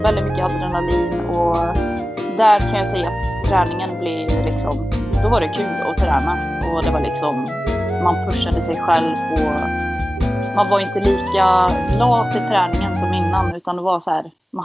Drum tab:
HH |xxxxxxxx|xxxxxxxx|xxxxxxxx|xxxxxxxx|
SD |r---r--r|--r-r---|r---r--r|--r-r---|
BD |o--oo--o|o---o--o|o---o--o|o---o--o|

HH |xxxxxxxx|xxxxxxxx|xxxxxxxx|xxxxxxxx|
SD |r---r--r|--r-r---|r---r--r|--r-r---|
BD |o---o--o|o---o--o|o---o--o|o---o--o|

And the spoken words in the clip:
Väldigt mycket adrenalin och där kan jag säga att träningen blev ju liksom, då var det kul att träna och det var liksom, man pushade sig själv och man var inte lika lat i träningen som innan utan det var så här, man